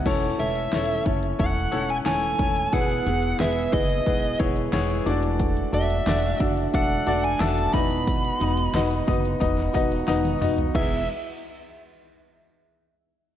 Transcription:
<<
  \new Staff \with { instrumentName = "Lead electric guitar" } { \time 4/4 \key e \major \tempo 4 = 90 r8 e''4 r8 fis''8. gis''16 gis''4 | fis''4 e''8 dis''4 r4. | r8 e''4 r8 fis''8. gis''16 a''8 b''8~ | b''2. r4 |
e''8 r2. r8 | }
  \new Staff \with { instrumentName = "Upright piano" } { \time 4/4 \key e \major <cis' e' a' cis''>8 <cis' e' a' cis''>8 <cis' e' a' cis''>8 <cis' e' a' cis''>8 <cis' e' a' cis''>8 <cis' e' a' cis''>8 <cis' e' a' cis''>8 <cis' e' a' cis''>8 | <b e' gis' b'>8 <b e' gis' b'>8 <b e' gis' b'>8 <b e' gis' b'>8 <b e' gis' b'>8 <b e' gis' cis''>8 <b e' gis' cis''>8 <d' fis' a' d''>8~ | <d' fis' a' d''>8 <d' fis' a' d''>8 <d' fis' a' d''>8 <d' fis' a' e''>8 <d' fis' a' e''>8 <d' fis' a' d''>8 <d' fis' a' e''>8 <dis' fis' b' dis''>8~ | <dis' fis' b' dis''>8 <dis' fis' b' dis''>8 <dis' fis' b' dis''>8 <dis' fis' b' dis''>8 <dis' fis' b' dis''>8 <dis' fis' b' dis''>8 <dis' fis' b' dis''>8 <dis' fis' b' dis''>8 |
<e' gis' b' e''>8 r2. r8 | }
  \new Staff \with { instrumentName = "Upright piano" } { \clef bass \time 4/4 \key e \major e4. r2 r8 | b,4. r2 e8~ | e4 r2 r8 e8~ | e4 r2. |
e,8 r2. r8 | }
  \new Staff \with { instrumentName = "Steel-string acoustic guitar" } { \time 4/4 \key e \major <e a cis' a'>8 <a cis' a'>8 <e a cis' a'>8 <a cis' a'>4 <a cis' a'>8 <e a a'>4 | <e b e' gis'>8 <b e' gis'>8 <e b e' gis'>8 <b e' gis'>4 <b e' gis'>8 <e b e' gis'>8 <e a d' fis'>8~ | <e a d' fis'>8 <a d' fis'>8 <e a d' fis'>8 <a d' fis'>4 <a d' fis'>8 <e a d' fis'>8 <e b dis' fis'>8~ | <e b dis' fis'>8 <b dis' fis'>8 <e b dis' fis'>8 <b dis' fis'>4 <b dis' fis'>8 <e b dis' fis'>4 |
<e b e' gis'>8 r2. r8 | }
  \new Staff \with { instrumentName = "Upright bass" } { \clef bass \time 4/4 \key e \major e,,8 e,,8 e,,8 fis,,8 e,,8 e,,8 e,,8 e,,8 | e,,8 e,,8 e,,8 fis,,8 e,,8 e,,8 e,,8 e,,8~ | e,,8 e,,8 e,,8 fis,,8 e,,8 e,,8 e,,8 e,,8~ | e,,8 e,,8 e,,8 fis,,8 e,,8 e,,8 e,,8 e,,8 |
e,,8 r2. r8 | }
  \new DrumStaff \with { instrumentName = "Drums" } \drummode { \time 4/4 <cymc hh bd>16 hh16 hh16 hh16 <hh sn>8 <hh bd>16 hh16 <hh bd>8 hh16 hh16 <hh sn>16 hh16 <hh bd>16 hh16 | <hh bd>16 hh16 hh16 hh16 <hh sn>8 <hh bd>16 hh16 <hh bd>8 <hh bd>16 hh16 <hh sn>16 hh16 hh16 hh16 | <hh bd>16 hh16 hh16 hh16 <hh sn>8 <hh bd>16 hh16 <hh bd>8 hh16 hh16 <hh sn>16 hh16 <hh bd>16 hh16 | <hh bd>16 hh16 hh16 hh16 <hh sn>16 hh16 <hh bd>16 hh16 <hh bd>16 sn16 <hh bd>16 hh16 <hh sn>16 <hh tommh>16 <hho toml>16 <hh tomfh>16 |
<cymc bd tomfh>4 r4 r4 r4 | }
>>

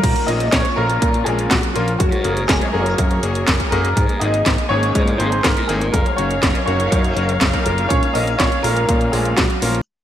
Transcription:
<<
  \new Staff \with { instrumentName = "Grand piano" } { \time 4/4 \key bes \minor \tempo 4 = 122 <bes bes'>8 <ees' ees''>8 <des' des''>8 <bes bes'>4 <aes aes'>8 <ges ges'>8 <f f'>8 | <ges ges'>8 <bes bes'>8 <aes aes'>8 <bes bes'>2 <bes bes'>8~ | <bes bes'>8 <ees' ees''>4 <des' des''>4 <c' c''>8 <bes bes'>8 <aes aes'>8 | <bes bes'>8 <des' des''>4 <des' des''>4. r8 <bes bes'>8 |
<des' des''>8 <ees' ees''>8 <des' des''>8 <bes bes'>4 <aes aes'>8 <ges ges'>8 <f f'>8 | }
  \new Staff \with { instrumentName = "String section" } { \time 4/4 \key bes \minor <bes des' f'>1 | <ges ges' aes' bes' des''>1 | <bes ees'>1 | <ges ees' bes' des'' f''>1 |
<bes des'>1 | }
  \new Staff \with { instrumentName = "Electric grand piano" } { \time 4/4 \key bes \minor r8 <bes, bes des' f' bes'>16 r8. <bes, bes des' f' bes'>4 <bes, bes des' f' bes'>8 r8 <bes des' f' bes'>16 r16 | r8 <bes des' ges' aes'>16 r8. <bes des' ges' aes'>4 <bes des' ges' aes'>8 r8 <aes, bes des' ges' aes'>16 r16 | r8 <aes, bes c' ees' aes'>16 r8. <aes, aes bes ees' aes'>4 <aes, bes c' ees' aes'>8 r8 <bes c' ees' aes'>16 r16 | r8 <bes des' ees' ges'>16 r8. <bes des' ees' ges'>4 <bes des' ees' ges'>16 r8 <bes des' ees' bes'>16 <bes, bes des' f' bes'>8~ |
<bes, bes des' f' bes'>8 <bes, bes des' f' bes'>16 r8. <bes, bes des' f' bes'>4 <bes, bes des' f' bes'>8 r8 <bes des' f' bes'>16 r16 | }
  \new Staff \with { instrumentName = "Analog synth bass" } { \clef bass \time 4/4 \key bes \minor bes,,8 bes,,8 bes,,8 bes,,8 bes,8 bes,,8 bes,,8 bes,,8 | ges,,8 ges,,8 ges,,8 ges,,8 ges,8 ges,,8 ges,,8 ges,,8 | aes,,8 aes,,8 aes,,8 aes,,8 aes,8 aes,,8 aes,,8 aes,,8 | ges,,8 ges,,8 ges,,8 ges,,8 ges,8 ges,,8 ges,,8 ges,,8 |
bes,,8 bes,,8 bes,,8 bes,,8 bes,8 bes,,8 bes,,8 bes,,8 | }
  \new DrumStaff \with { instrumentName = "Drums" } \drummode { \time 4/4 <cymc hh bd>16 hh16 hh16 hh16 <hc hh bd sn>16 hh8 hh16 <hh bd>16 hh16 hh16 hh16 <hc hh bd sn>16 hh16 hh16 hh16 | <hh bd>16 hh16 hh16 hh16 <hc hh bd sn>16 hh8 hh16 <hh bd>16 hh16 hh16 hh16 <hc hh bd sn>16 <hh bd>16 hh16 hh16 | <hh bd>16 hh16 hh16 hh16 <hc hh bd sn>16 hh8 hh16 <hh bd>16 hh16 hh16 hh16 <hc hh bd sn>16 hh16 hh16 hh16 | <hh bd>16 hh16 hh16 hh16 <hc hh bd sn>16 hh16 hh16 hh16 <hh bd>16 hh16 hh16 hh16 <hc hh bd sn>16 <hh bd>16 hh16 hh16 |
<hh bd>16 hh16 hho16 hh16 <hc hh bd sn>16 hh16 hho16 hh16 <hh bd>16 hh16 hho16 hh16 <hc hh bd sn>16 hh16 hho16 hh16 | }
>>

